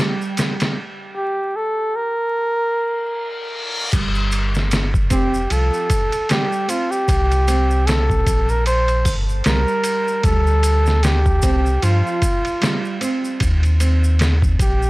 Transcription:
Already playing: nylon-string guitar G3, muted trumpet G4
0.21 maracas
0.37 snare, ride, maracas
0.60 snare, ride, maracas
1.16 muted trumpet G4
1.56 muted trumpet A4
1.96 muted trumpet A#4
2.35 reverse cymbal
3.92 sub bass G1, nylon-string guitar G3, kick, crash, ride, maracas
4.15 maracas
4.32 ride, maracas
4.55 snare, maracas
4.71 snare, ride, maracas
4.94 kick, maracas
5.10 sub bass F1, nylon-string guitar C4, muted trumpet G4, kick, ride, maracas
5.34 maracas
5.50 sub bass C2, nylon-string guitar F3, muted trumpet A4, ride, maracas
5.74 maracas
5.90 kick, ride, maracas
6.12 ride, maracas
6.29 nylon-string guitar G3, muted trumpet G4, snare, ride, maracas
6.53 maracas
6.68 nylon-string guitar C4, muted trumpet F4, ride, maracas
6.91 muted trumpet G4, maracas
7.08 sub bass C2, kick, ride, maracas
7.32 ride, maracas
7.47 nylon-string guitar C4, ride, maracas
7.71 maracas
7.86 muted trumpet A4, snare, ride, maracas
8.10 kick, maracas
8.27 sub bass A#1, kick, ride, maracas
8.49 muted trumpet A#4, maracas
8.66 muted trumpet C5, ride, maracas
8.88 ride, maracas
9.05 sub bass G1, kick, open hi-hat, maracas
9.29 maracas
9.44 sub bass C2, nylon-string guitar G3, muted trumpet A#4, snare, ride, maracas
9.68 maracas
9.84 ride, maracas
10.08 maracas
10.23 sub bass D2, nylon-string guitar G3, muted trumpet A4, kick, ride, maracas
10.47 maracas
10.63 ride, maracas
10.86 snare, maracas
11.03 muted trumpet G4, snare, ride, maracas
11.26 kick, maracas
11.42 sub bass C2, nylon-string guitar C4, kick, ride, maracas
11.66 maracas
11.82 sub bass G2, nylon-string guitar F3, muted trumpet F4, ride, maracas
12.07 maracas
12.22 kick, ride, maracas
12.45 ride, maracas
12.61 nylon-string guitar G3, snare, ride, maracas
12.85 maracas
13.01 nylon-string guitar C4, ride, maracas
13.25 maracas
13.40 sub bass D#2, kick, ride, maracas
13.63 ride, maracas
13.80 nylon-string guitar C4, ride, maracas
14.04 maracas
14.19 snare, ride, maracas
14.42 kick, maracas
14.59 sub bass A#1, muted trumpet G4, kick, ride, maracas
14.82 maracas

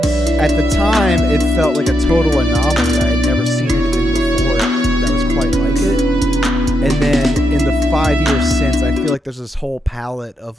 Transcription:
0.03 808-style bass B1, ambient pad B3 D4 F#4, kalimba D4, violin section E5, closed hi-hat, crash
0.26 kalimba E4, closed hi-hat
0.49 kalimba D4, closed hi-hat
0.72 808-style bass B1, closed hi-hat
0.95 kalimba B3, clap, closed hi-hat
1.06 808-style bass D2
1.18 808-style bass B1, closed hi-hat
1.40 kalimba D4, closed hi-hat
1.64 kalimba F#4, closed hi-hat
1.75 closed hi-hat
1.86 808-style bass B1, kalimba D4, ambient pad E4, violin section D5, closed hi-hat
2.09 kalimba E4
2.32 kalimba D4, closed hi-hat
2.55 808-style bass B1, closed hi-hat
2.63 closed hi-hat
2.70 closed hi-hat
2.78 808-style bass D2, kalimba B3, clap, closed hi-hat
2.84 closed hi-hat
2.86 808-style bass B1, closed hi-hat
2.89 closed hi-hat
2.93 closed hi-hat
2.95 closed hi-hat
3.01 808-style bass B1, closed hi-hat
3.24 kalimba D4, closed hi-hat
3.35 808-style bass B2
3.46 closed hi-hat
3.69 808-style bass E1, ambient pad E3 G4 B4, kalimba E4, violin section C#5, closed hi-hat
3.93 kalimba F#4, closed hi-hat
4.04 808-style bass G1
4.15 kalimba E4, closed hi-hat
4.21 808-style bass E1
4.38 808-style bass E1, closed hi-hat
4.61 kalimba B3, clap, closed hi-hat
4.84 808-style bass E1, closed hi-hat
5.07 kalimba D4, closed hi-hat
5.18 808-style bass D1
5.30 kalimba E4, closed hi-hat
5.41 closed hi-hat
5.53 808-style bass E1, kalimba C#4, violin section B4, ambient pad A#5, closed hi-hat
5.76 kalimba D4, open hi-hat
5.99 kalimba C#4, closed hi-hat
6.22 808-style bass E1, closed hi-hat
6.33 closed hi-hat
6.44 kalimba B3, clap, closed hi-hat
6.67 808-style bass E1, closed hi-hat
6.89 kalimba D4, violin section D5, snare, closed hi-hat
7.02 snare
7.13 violin section E5, snare, closed hi-hat
7.21 snare, closed hi-hat
7.28 closed hi-hat
7.36 808-style bass B1, ambient pad B3 D4 F#4, kalimba D4, violin section E5, closed hi-hat
7.59 kalimba E4, closed hi-hat
7.82 kalimba D4, closed hi-hat
8.04 808-style bass B1, closed hi-hat
8.28 kalimba B3, clap, closed hi-hat
8.39 808-style bass D2
8.51 808-style bass B1, closed hi-hat
8.73 kalimba D4, closed hi-hat
8.96 kalimba F#4, closed hi-hat
9.08 closed hi-hat

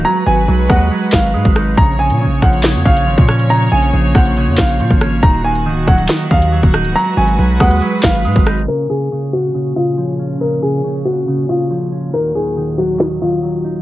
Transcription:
0.05 clean electric guitar F#3, string section G#3 F#4 B4, grand piano A#5
0.26 808-style bass G#1, clean electric guitar F#3, grand piano G#5
0.48 808-style bass B1, clean electric guitar F#3
0.69 808-style bass D#2, clean electric guitar G#3, grand piano F#5, kick, cross-stick
0.91 clean electric guitar F#3
1.12 808-style bass G#1, clean electric guitar F#3, grand piano F5, kick, snare, clap
1.34 808-style bass G#2, clean electric guitar G#3
1.45 808-style bass G#1, kick
1.56 clean electric guitar D#4, cross-stick
1.77 808-style bass A#1, clean electric guitar C#3, string section F3 A#3 C#5, grand piano A#5, kick, closed hi-hat
1.99 clean electric guitar C#3, grand piano G#5
2.10 808-style bass A#2, closed hi-hat
2.21 clean electric guitar C#3
2.26 808-style bass A#1
2.42 808-style bass A#1, clean electric guitar F3, grand piano F#5, kick, cross-stick
2.53 closed hi-hat
2.63 clean electric guitar C#3, snare, clap, closed hi-hat
2.75 808-style bass F2
2.85 808-style bass A#1, clean electric guitar C#3, grand piano F5, kick
2.97 closed hi-hat
3.07 808-style bass G#1, clean electric guitar F3
3.18 808-style bass A#2, kick
3.28 clean electric guitar C#4, cross-stick, closed hi-hat
3.39 closed hi-hat
3.50 clean electric guitar C#3, grand piano A#5, closed hi-hat
3.72 808-style bass A#1, clean electric guitar C#3, grand piano G#5
3.83 closed hi-hat
3.93 808-style bass A#1, clean electric guitar C#3
4.15 808-style bass A#1, clean electric guitar F3, grand piano F#5, kick, cross-stick
4.25 closed hi-hat
4.37 clean electric guitar C#3, closed hi-hat
4.47 808-style bass F2
4.58 808-style bass A#1, clean electric guitar C#3, grand piano F5, kick, snare, clap
4.69 closed hi-hat
4.80 808-style bass A#2, clean electric guitar F3, closed hi-hat
4.90 808-style bass G#1, kick
5.01 clean electric guitar C#4, cross-stick, closed hi-hat
5.23 808-style bass D#1, clean electric guitar D#3, string section D#3 F#4, grand piano A#5, kick, closed hi-hat
5.44 clean electric guitar D#3, grand piano G#5
5.55 closed hi-hat
5.66 808-style bass C#1, clean electric guitar D#3
5.77 808-style bass D#1
5.87 808-style bass D#1, clean electric guitar F#3, grand piano F#5, kick, cross-stick
5.98 closed hi-hat
6.09 clean electric guitar D#3, snare, clap, closed hi-hat
6.31 808-style bass D#2, clean electric guitar D#3, grand piano F5, kick
6.42 closed hi-hat
6.52 clean electric guitar F#3
6.63 808-style bass D#1, kick
6.74 clean electric guitar D#4, cross-stick, closed hi-hat
6.85 808-style bass C#1, closed hi-hat
6.95 clean electric guitar F#3, string section G#3 B4, grand piano A#5, closed hi-hat
7.17 808-style bass G#1, clean electric guitar F#3, grand piano G#5
7.28 closed hi-hat
7.39 808-style bass B1, clean electric guitar F#3
7.60 808-style bass D#2, clean electric guitar G#3, grand piano F#5, kick, cross-stick
7.71 closed hi-hat
7.82 clean electric guitar F#3, closed hi-hat
8.03 808-style bass G#1, clean electric guitar F#3, grand piano F5, kick, snare, clap
8.15 closed hi-hat
8.25 808-style bass G#2, clean electric guitar G#3, closed hi-hat
8.32 808-style bass G#1, kick, closed hi-hat
8.39 closed hi-hat
8.46 clean electric guitar D#4, cross-stick, closed hi-hat
8.68 string section A#2 C#3 C#4, clean electric guitar C#3, grand piano A#4
8.90 clean electric guitar C#3, grand piano G#4
9.01 closed hi-hat
9.12 clean electric guitar C#3
9.33 grand piano F#4
9.44 closed hi-hat
9.54 clean electric guitar C#3, closed hi-hat
9.76 clean electric guitar C#3, grand piano F4
9.87 closed hi-hat
9.97 clean electric guitar F3
10.19 clean electric guitar C#4, closed hi-hat
10.30 closed hi-hat
10.40 clean electric guitar C#3, grand piano A#4, closed hi-hat
10.62 clean electric guitar C#3, grand piano G#4
10.73 closed hi-hat
10.84 clean electric guitar C#3
11.05 grand piano F#4
11.16 closed hi-hat
11.27 clean electric guitar C#3, closed hi-hat
11.49 clean electric guitar C#3, grand piano F4
11.60 closed hi-hat
11.70 clean electric guitar F3, closed hi-hat
11.92 clean electric guitar C#4, closed hi-hat
12.13 string section D#2 F#3, clean electric guitar D#3, grand piano A#4, closed hi-hat
12.35 clean electric guitar D#3, grand piano G#4
12.46 closed hi-hat
12.57 clean electric guitar D#3
12.78 clean electric guitar F#3, grand piano F#4
12.89 closed hi-hat
12.99 clean electric guitar D#3, snare, clap
13.22 clean electric guitar D#3, grand piano F4
13.33 closed hi-hat
13.43 clean electric guitar F#3
13.64 clean electric guitar D#4, closed hi-hat
13.75 closed hi-hat

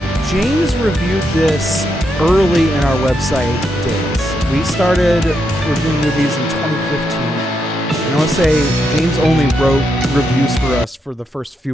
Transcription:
Already playing: picked electric bass G1, overdriven electric guitar G2 D3 G3 B3 D4 G4, lead electric guitar D5
0.15 picked electric bass D2, overdriven electric guitar G3 B3 D4 G4, kick, ride
0.39 picked electric bass G1, overdriven electric guitar D3 G3 B3 D4, ride
0.43 overdriven electric guitar G4, lead electric guitar B4, snare
0.68 picked electric bass G1, overdriven electric guitar G3 B3 D4 G4, kick, ride
0.93 picked electric bass G1, overdriven electric guitar G2 D3 G3 B3 D4 G4, lead electric guitar D5, kick, ride
1.21 picked electric bass E1, overdriven electric guitar G3 B3 D4 G4, ride
1.48 picked electric bass G1, overdriven electric guitar D3 G3 B3 D4 G4, lead electric guitar E5, snare, ride
1.74 overdriven electric guitar G3 B3 D4 G4, snare, ride
2.00 picked electric bass G1, overdriven electric guitar G2 D3 G3 B3 D4 G4, kick, ride
2.04 lead electric guitar D5
2.28 picked electric bass D2, overdriven electric guitar G3 B3 D4 G4, kick, ride
2.52 overdriven electric guitar D3 G3 B3 D4 G4, snare, ride
2.56 picked electric bass G1, lead electric guitar D5
2.81 picked electric bass G1, overdriven electric guitar G3 B3 D4 G4, kick, ride
3.08 picked electric bass G1, overdriven electric guitar G2 D3 G3 B3 D4 G4, lead electric guitar A5, kick, ride
3.34 picked electric bass E1, overdriven electric guitar G3 B3 D4 G4, ride
3.61 picked electric bass G1, overdriven electric guitar D3 G3 B3 D4 G4, lead electric guitar B4, snare, ride
3.88 overdriven electric guitar G3 B3 D4 G4, snare, ride
4.15 picked electric bass A1, overdriven electric guitar A2 E3 A3 C#4 E4 A4, kick, ride
4.19 lead electric guitar C#5
4.40 picked electric bass E2, overdriven electric guitar A3 C#4 E4 A4, kick, ride
4.68 picked electric bass A1, overdriven electric guitar E3 A3 C#4 E4 A4, snare, ride
4.74 lead electric guitar E5
4.95 picked electric bass A1, overdriven electric guitar A3 C#4 E4 A4, kick, ride
5.22 picked electric bass A1, overdriven electric guitar A2 E3 A3 C#4 A4, lead electric guitar C#5, kick, ride
5.49 picked electric bass G1, overdriven electric guitar A3 C#4 A4, ride
5.62 lead electric guitar D5
5.75 picked electric bass A#1, overdriven electric guitar E3 A3 C#4 E4 A4, snare, ride
6.00 overdriven electric guitar E4 A4, lead electric guitar C#5, ride
6.05 overdriven electric guitar A3 C#4
6.17 snare
6.29 overdriven electric guitar A2 E3 A3 C#4 E4 A4
6.54 overdriven electric guitar C#4 E4 A4
6.59 overdriven electric guitar A3
6.84 overdriven electric guitar E3 A3 C#4 E4 A4
7.07 overdriven electric guitar E4 A4
7.11 overdriven electric guitar A3 C#4
7.36 overdriven electric guitar A2 E3 A3 C#4 A4
7.64 overdriven electric guitar A3 C#4 A4
7.90 overdriven electric guitar E3 A3 C#4 E4 A4, lead electric guitar A4, snare
8.16 overdriven electric guitar A3 C#4 E4 A4, snare
8.32 snare
8.43 picked electric bass B1, overdriven electric guitar B2 F#3 B3 D4 F#4, lead electric guitar B4, kick, crash
8.69 picked electric bass B1
8.95 picked electric bass B1, overdriven electric guitar F#3 B3 D4 F#4, snare, tambourine, crash
9.23 picked electric bass B1, lead electric guitar G5
9.49 picked electric bass B1, overdriven electric guitar B2 F#3 B3 D4 F#4, lead electric guitar F#5, kick, crash
9.75 picked electric bass B1, overdriven electric guitar B3 D4 F#4
10.01 picked electric bass B1, overdriven electric guitar F#3 B3 D4, lead electric guitar F#5, snare, tambourine, crash
10.05 overdriven electric guitar F#4
10.30 picked electric bass B2
10.55 picked electric bass B1, overdriven electric guitar B2 F#3 B3 D4 F#4, lead electric guitar E5, kick, crash

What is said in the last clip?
James reviewed this early in our website days. We started reviewing movies in 2015, and I want to say James only wrote reviews for us for the first few